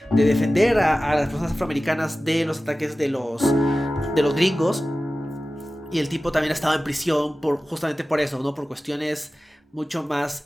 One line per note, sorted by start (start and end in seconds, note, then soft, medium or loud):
0.00 2.36 C#5 medium
0.11 1.41 A2 soft
0.11 1.41 A3 soft
0.11 1.42 C#4 soft
3.40 8.15 C#2 soft
3.40 8.12 C#4 soft
3.40 8.15 E4 soft
3.45 8.17 G#4 medium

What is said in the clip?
de defender a, las personas afroamericanas de los ataques de los, de los gringos. Y el tipo también ha estado en prisión por, justamente por eso, ¿no? Por cuestiones mucho más...